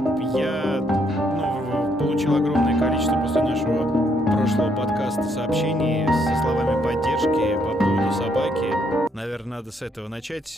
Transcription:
Already playing: C3 D#4 D#5 G5
0.05 D#4 D#5
0.34 G3 C5
0.63 G3 D#4
0.89 G2 G5
1.17 D4 D5
1.43 G5
1.71 D4 D5
2.00 D3 A#4
2.27 D3 D4
2.55 D#2 G5
2.81 D#4 D#5
3.08 G5
3.35 D#4 D#5
3.66 A#2 A#4
3.94 A#2 D#4
4.27 G#2 G#5
4.59 D#4 D#5
4.89 G#5
5.18 D#4 D#5
5.49 D#3 B4
5.80 D#3 D#4
6.07 D#2 A#5
6.27 G5
6.46 A#4
6.67 C5
6.84 A#4
7.04 A#5
7.22 D#4 A#4
7.42 C5
7.60 A#4
7.80 G2 A#5
7.98 G5
8.18 A#4
8.36 C5
8.55 A#4
8.72 A#5
8.92 D4 A#4

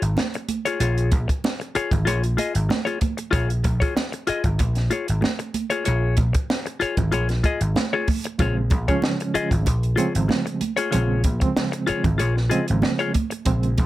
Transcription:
0.02 G#1, closed hi-hat
0.17 muted clean electric guitar stroke, snare, high conga
0.34 muted clean electric guitar stroke, closed hi-hat
0.49 closed hi-hat, high conga
0.65 F4 G#4 C#5, closed hi-hat
0.80 A#1 F4 G#4 C#5, closed hi-hat, muted conga
0.98 closed hi-hat
1.12 A#1, kick, closed hi-hat, muted conga
1.28 muted clean electric guitar stroke, kick, closed hi-hat
1.44 snare, high conga
1.60 muted clean electric guitar stroke, closed hi-hat
1.75 F4 G#4 C#5, muted slap bass stroke, closed hi-hat
1.91 G#1, muted clean electric guitar stroke, kick, closed hi-hat, low conga
2.05 A#1 F4 G#4 C#5, closed hi-hat, muted conga
2.23 muted clean electric guitar stroke, closed hi-hat
2.37 F4 G#4 D#5, closed hi-hat, muted conga
2.54 G#1, muted clean electric guitar stroke, closed hi-hat
2.69 muted clean electric guitar stroke, snare, high conga
2.85 F4 G#4 C#5, closed hi-hat
3.00 muted clean electric guitar stroke, kick, closed hi-hat, high conga
3.17 muted clean electric guitar stroke, closed hi-hat
3.31 A#1 F4 G#4 C#5, kick, closed hi-hat
3.49 muted clean electric guitar stroke, closed hi-hat
3.64 A#1, muted clean electric guitar stroke, kick, closed hi-hat, muted conga
3.80 F4 G#4 C#5, kick, closed hi-hat
3.96 muted clean electric guitar stroke, snare, high conga
4.12 muted clean electric guitar stroke, closed hi-hat
4.27 F4 G#4 D#5, muted slap bass stroke, closed hi-hat
4.44 G#1, muted clean electric guitar stroke, kick, closed hi-hat
4.59 A#1, muted clean electric guitar stroke, kick, closed hi-hat, muted conga
4.75 snare, closed hi-hat
4.91 F4 G#4 C#5, closed hi-hat, muted conga
5.08 G#1, muted clean electric guitar stroke, closed hi-hat
5.21 muted clean electric guitar stroke, snare, high conga
5.39 muted clean electric guitar stroke, closed hi-hat
5.54 closed hi-hat, high conga
5.70 F4 G#4 C#5, closed hi-hat
5.84 A#1 F4 G#4 C#5, closed hi-hat, muted conga
6.17 A#1, kick, closed hi-hat, muted conga
6.33 muted clean electric guitar stroke, kick, closed hi-hat
6.50 snare, high conga
6.66 muted clean electric guitar stroke, closed hi-hat
6.80 F4 G#4 C#5, muted slap bass stroke, closed hi-hat
6.97 G#1, kick, closed hi-hat, low conga
7.12 A#1 F4 G#4 C#5, closed hi-hat, muted conga
7.29 muted clean electric guitar stroke, snare, closed hi-hat
7.44 F4 G#4 D#5, kick, closed hi-hat, muted conga
7.61 G#1, muted clean electric guitar stroke, closed hi-hat
7.76 muted clean electric guitar stroke, snare, high conga
7.93 F4 G#4 C#5
8.08 kick, open hi-hat, high conga
8.24 muted clean electric guitar stroke, closed hi-hat
8.38 A#1 C#3 F3 G#3 C4 F4 G#4 C#5, kick, closed hi-hat, muted conga
8.57 muted clean electric guitar stroke
8.70 A#1, muted clean electric guitar stroke, kick, closed hi-hat, muted conga
8.87 C#3 F3 G#3 C#4 F4 G#4 C#5, kick, closed hi-hat
9.02 muted clean electric guitar stroke, snare, high conga
9.20 muted clean electric guitar stroke, closed hi-hat
9.34 F4 G#4 D#5, muted slap bass stroke, closed hi-hat
9.51 G#1, muted clean electric guitar stroke, kick, closed hi-hat
9.66 A#1, muted clean electric guitar stroke, kick, closed hi-hat, muted conga
9.83 closed hi-hat
9.96 C#3 F3 G#3 C4 F4 G#4 C#5, closed hi-hat, muted conga
10.15 G#1, closed hi-hat
10.28 muted clean electric guitar stroke, snare, high conga
10.46 muted clean electric guitar stroke, closed hi-hat
10.61 closed hi-hat, high conga
10.77 F4 G#4 C#5, closed hi-hat
10.91 A#1 C#3 F3 G#3 C4 F4 G#4 C#5, closed hi-hat
11.24 A#1, kick, closed hi-hat, muted conga
11.40 C#3 F3 G#3 C4, muted clean electric guitar stroke, kick, closed hi-hat
11.57 snare, high conga
11.72 muted clean electric guitar stroke, closed hi-hat
11.87 F4 G#4 C#5, muted slap bass stroke, closed hi-hat
12.04 G#1, muted clean electric guitar stroke, kick, closed hi-hat, low conga
12.18 A#1 F4 G#4 C#5, closed hi-hat, muted conga
12.36 muted clean electric guitar stroke, snare
12.50 C#3 F3 G#3 C4 F4 G#4 D#5, closed hi-hat, muted conga
12.67 G#1, muted clean electric guitar stroke, closed hi-hat
12.82 muted clean electric guitar stroke, snare, high conga
12.99 F4 G#4 C#5, closed hi-hat
13.13 muted clean electric guitar stroke, kick, closed hi-hat, high conga
13.30 muted clean electric guitar stroke, closed hi-hat
13.45 A#1 C#3 F3 G#3 C4, kick, closed hi-hat, muted conga
13.63 closed hi-hat
13.78 A#1, kick, closed hi-hat, muted conga

